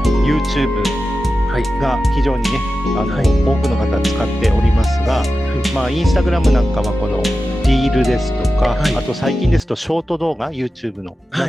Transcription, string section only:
0.00 3.20 F#3 medium
0.00 3.21 A#3 medium
0.00 6.41 C#4 medium
3.24 9.60 G#3 medium
3.24 6.41 F4 medium
6.45 9.60 D#3 medium
6.45 9.60 F#3 medium
6.45 9.60 F#4 medium

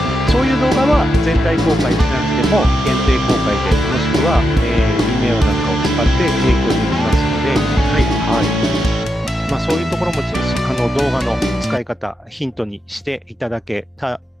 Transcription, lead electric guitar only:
0.00 0.27 G4 loud
0.28 0.47 E4 loud
0.48 1.74 E4 loud
1.99 2.39 D4 medium
2.43 2.57 E4 medium
2.58 2.63 F#4 medium
2.63 3.03 G4 loud
3.06 3.67 G4 loud
3.66 3.71 D4 medium
3.71 3.91 E4 loud
3.92 5.16 E4 loud
5.41 5.62 D4 loud
5.64 5.86 D4 medium
5.85 6.06 E4 medium
6.07 6.88 E4 medium
6.92 7.56 D4 medium
7.56 7.76 B3 medium
7.78 8.59 C#4 medium
8.42 8.82 C#5 medium
8.85 9.28 C#5 medium
9.28 9.68 E5 medium
9.70 10.34 E5 medium
10.34 10.55 D5 medium
10.56 11.00 D5 medium
10.99 11.21 B4 medium
11.22 11.78 D5 medium

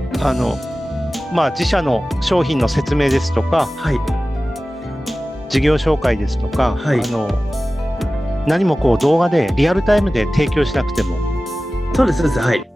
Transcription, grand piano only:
0.11 3.04 C4 medium
0.11 3.05 D4 medium
0.15 3.06 E4 medium
0.15 3.07 G4 medium
0.20 3.08 B4 medium
3.08 4.07 B3 medium
3.08 4.08 D4 medium
3.08 4.07 E4 medium
3.08 4.09 G#4 medium
3.13 4.09 B4 medium
4.04 6.48 A3 medium
4.04 6.49 C4 medium
4.09 6.50 E4 medium
4.09 6.51 G4 medium
4.13 6.52 B4 medium
6.52 7.96 A3 medium
6.52 8.01 C4 medium
6.52 8.02 E4 medium
6.52 8.02 G4 medium
6.57 8.03 A4 medium
7.97 11.89 A3 medium
7.97 11.90 D4 medium
8.02 11.91 F4 medium
8.02 11.92 G4 medium
8.07 8.11 B4 medium
8.13 11.97 C5 medium
11.91 12.63 A3 medium
11.91 12.63 D4 medium
11.96 12.63 F4 medium
11.96 12.63 G4 medium
12.00 12.63 B3 medium

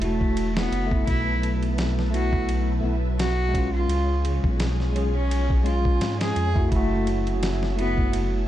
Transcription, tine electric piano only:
0.00 0.50 A3 medium
0.00 0.51 E4 medium
0.04 0.53 F#4 medium
0.54 0.85 A3 medium
0.54 0.87 E4 medium
0.59 0.88 F#4 medium
0.86 2.07 A3 medium
0.91 2.09 B3 medium
0.96 2.11 E4 medium
2.10 2.78 A3 medium
2.10 2.80 B3 medium
2.15 2.81 E4 medium
2.81 2.93 A3 medium
2.81 2.94 B3 medium
2.85 2.95 E4 loud
3.49 4.89 G#3 medium
3.54 4.91 C#4 medium
3.58 4.93 F4 loud
4.93 5.11 G#3 medium
4.93 5.13 C#4 medium
4.98 5.14 G#4 loud
5.64 6.15 G#3 medium
5.64 6.16 C#4 medium
5.68 6.17 F4 medium
6.18 6.50 G#3 medium
6.18 6.51 C#4 medium
6.23 6.52 F4 medium
6.54 6.66 A3 medium
6.54 6.70 E4 medium
6.58 6.75 F#4 loud
6.67 7.69 A3 medium
6.72 7.71 E4 medium
6.76 7.74 F#4 loud
7.76 8.43 A3 medium
7.76 8.44 E4 medium
7.80 8.46 F#4 medium

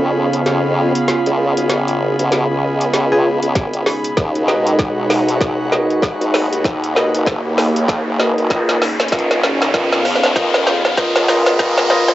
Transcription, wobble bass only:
0.00 0.44 F2 loud
0.46 0.92 F2 medium
1.26 1.54 C#2 medium
1.57 2.16 G#1 loud
2.19 2.47 B1 medium
2.50 3.40 C#2 medium
3.43 3.53 C#2 medium
3.55 3.84 G#1 medium
4.17 4.77 D#2 loud
4.79 5.39 B1 medium
5.41 5.87 C#2 loud
6.21 6.49 G#1 medium
6.52 7.11 D#2 medium
7.14 7.42 F#1 loud
7.45 8.04 D#2 medium
8.06 8.48 F#1 medium
8.50 8.79 C#2 medium
9.12 9.72 G#1 loud
9.74 10.34 F2 loud
10.36 10.82 F2 loud
11.16 11.44 C#2 medium
11.47 12.06 G#1 loud
12.09 12.14 C#2 loud

